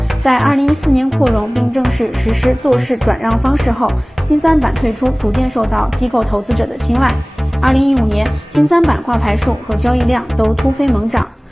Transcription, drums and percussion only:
0.10 cajon bass, cajon slap
0.39 cajon slap
0.68 cajon bass
0.98 cajon slap
1.27 cajon bass, cajon slap
1.85 cajon bass
2.14 cajon slap
2.43 cajon bass, cajon slap
3.01 cajon bass
3.31 cajon slap
3.60 cajon bass, cajon slap
4.18 cajon bass
4.47 cajon slap
4.76 cajon bass, cajon slap
5.05 cajon slap
5.34 cajon bass
5.64 cajon slap
5.93 cajon bass, cajon slap
6.22 cajon slap
6.51 cajon bass
6.80 cajon slap
7.09 cajon bass, cajon slap
7.38 cajon slap
7.67 cajon bass
7.97 cajon slap
8.26 cajon bass, cajon slap
8.55 cajon slap
8.84 cajon bass
9.13 cajon slap
9.42 cajon bass, cajon slap
9.71 cajon slap
10.00 cajon bass
10.30 cajon slap
10.59 cajon bass, cajon slap
10.88 cajon slap
11.17 cajon bass

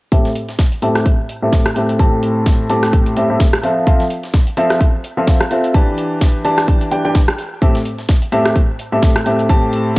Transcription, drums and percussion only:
0.12 kick, closed hi-hat
0.25 snare
0.35 closed hi-hat
0.49 snare
0.59 kick, snare, closed hi-hat
0.72 closed hi-hat
0.82 closed hi-hat
0.95 cross-stick, snare
1.06 kick, closed hi-hat
1.29 closed hi-hat
1.53 kick, snare, closed hi-hat
1.66 cross-stick
1.76 closed hi-hat
1.89 closed hi-hat
1.99 kick, closed hi-hat
2.23 closed hi-hat
2.46 kick, snare, closed hi-hat
2.70 closed hi-hat
2.83 cross-stick, snare
2.93 kick, closed hi-hat
3.06 closed hi-hat
3.17 closed hi-hat
3.40 kick, snare, closed hi-hat
3.53 cross-stick
3.63 closed hi-hat
3.87 kick, closed hi-hat
4.00 snare
4.10 closed hi-hat
4.24 snare
4.34 kick, snare, closed hi-hat
4.47 closed hi-hat
4.57 closed hi-hat
4.70 cross-stick, snare
4.81 kick, closed hi-hat
5.04 closed hi-hat
5.28 kick, snare, closed hi-hat
5.41 cross-stick
5.51 closed hi-hat
5.64 closed hi-hat
5.74 kick, closed hi-hat
5.98 closed hi-hat
6.21 kick, snare, closed hi-hat
6.45 closed hi-hat
6.58 cross-stick, snare
6.68 kick, closed hi-hat
6.81 closed hi-hat
6.92 closed hi-hat
7.15 kick, snare, closed hi-hat
7.28 cross-stick
7.38 closed hi-hat
7.62 kick, closed hi-hat
7.75 snare
7.85 closed hi-hat
7.98 snare
8.09 kick, snare, closed hi-hat
8.22 closed hi-hat
8.32 closed hi-hat
8.45 cross-stick, snare
8.56 kick, closed hi-hat
8.79 closed hi-hat
9.02 kick, snare, closed hi-hat
9.16 cross-stick
9.26 closed hi-hat
9.39 closed hi-hat
9.49 kick, closed hi-hat
9.73 closed hi-hat

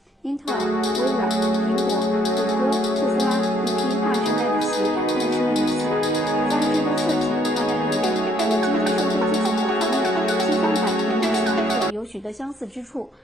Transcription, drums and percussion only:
0.48 tambourine
0.60 tambourine
0.83 tambourine
0.95 tambourine
1.07 tambourine
1.31 tambourine
1.42 tambourine
1.54 tambourine
1.78 tambourine
1.89 tambourine
2.02 tambourine
2.25 tambourine
2.37 tambourine
2.49 tambourine
2.72 tambourine
2.84 tambourine
2.96 tambourine
3.20 tambourine
3.31 tambourine
3.43 tambourine
3.67 tambourine
3.78 tambourine
3.90 tambourine
4.14 tambourine
4.26 tambourine
4.38 tambourine
4.61 tambourine
4.73 tambourine
4.85 tambourine
5.09 tambourine
5.20 tambourine
5.32 tambourine
5.56 tambourine
5.67 tambourine
5.79 tambourine
6.03 tambourine
6.15 tambourine
6.27 tambourine
6.50 tambourine
6.62 tambourine
6.74 tambourine
6.98 tambourine
7.09 tambourine
7.21 tambourine
7.45 tambourine
7.56 tambourine
7.68 tambourine
7.92 tambourine
8.04 tambourine
8.16 tambourine
8.39 tambourine
8.51 tambourine
8.63 tambourine
8.87 tambourine
8.98 tambourine
9.10 tambourine
9.34 tambourine
9.45 tambourine
9.57 tambourine
9.81 tambourine
9.93 tambourine
10.05 tambourine
10.28 tambourine
10.40 tambourine
10.52 tambourine
10.76 tambourine
10.87 tambourine
10.99 tambourine
11.23 tambourine
11.34 tambourine
11.46 tambourine
11.70 tambourine
11.82 tambourine

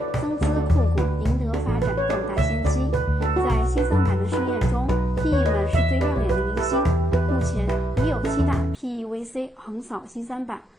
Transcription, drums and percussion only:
0.01 cajon slap
0.14 cajon bass
0.43 cajon slap
0.57 cajon slap
0.70 cajon bass
0.98 cajon slap
1.12 cajon slap
1.25 cajon bass
1.54 cajon slap
1.69 cajon slap
1.82 cajon bass
2.10 cajon slap
2.25 cajon slap
2.38 cajon bass
2.66 cajon slap
2.81 cajon slap
2.94 cajon bass
3.22 cajon slap
3.37 cajon slap
3.50 cajon bass
3.78 cajon slap
3.93 cajon slap
4.05 cajon bass
4.33 cajon slap
4.48 cajon slap
4.61 cajon bass
4.89 cajon slap
5.04 cajon slap
5.18 cajon bass
5.46 cajon slap
5.61 cajon slap
5.73 cajon bass
6.01 cajon slap
6.16 cajon slap
6.29 cajon bass
6.57 cajon slap
6.73 cajon slap
6.85 cajon bass
7.13 cajon slap
7.28 cajon slap
7.41 cajon bass
7.69 cajon slap
7.84 cajon slap
7.97 cajon bass
8.25 cajon slap
8.40 cajon slap
8.53 cajon bass

